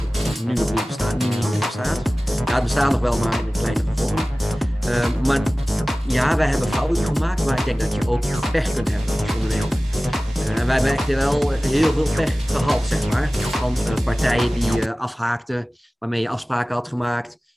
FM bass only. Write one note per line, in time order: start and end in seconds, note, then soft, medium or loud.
0.14 0.32 G#1 loud
0.57 0.74 G#1 loud
1.00 1.17 G#1 loud
1.42 1.59 G#2 medium
1.85 2.02 F#1 medium
2.27 2.45 G#1 loud
2.70 2.87 G#1 medium
3.12 3.30 F#1 medium
3.55 3.72 G#1 loud
3.98 4.15 G#1 loud
4.40 4.57 G#1 loud
4.83 5.00 F#1 medium
5.25 5.43 G#1 loud
5.68 5.85 G#1 loud
6.10 6.28 G#1 loud
6.53 6.70 F#1 medium
6.95 7.13 G#1 loud
7.38 7.55 G#1 loud
7.80 7.98 G#1 loud
8.23 8.40 F#1 medium
8.65 8.83 G#1 loud
9.08 9.25 G#1 loud
9.51 9.68 G#1 loud
9.93 10.11 F#1 medium
10.36 10.53 G#1 loud
10.78 10.96 G#1 loud
11.21 11.38 G#1 loud
11.63 11.81 F#1 medium
12.06 12.23 G#1 loud
12.48 12.66 G#1 loud
12.91 13.08 G#1 medium
13.33 13.51 F#1 medium
13.76 13.94 G#1 loud
14.19 14.36 G#1 loud
14.61 14.79 G#1 loud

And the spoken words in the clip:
het nu nog niet, bestaat, nu niet meer bestaat. Ja, het bestaat nog wel, maar in een kleinere vorm. Maar ja, wij hebben fouten gemaakt, maar ik denk dat je ook pech kunt hebben als ondernemer. Uh, en wij hebben echt wel heel veel pech gehad, zeg maar. Van uh, partijen die uh, afhaakten, waarmee je afspraken had gemaakt.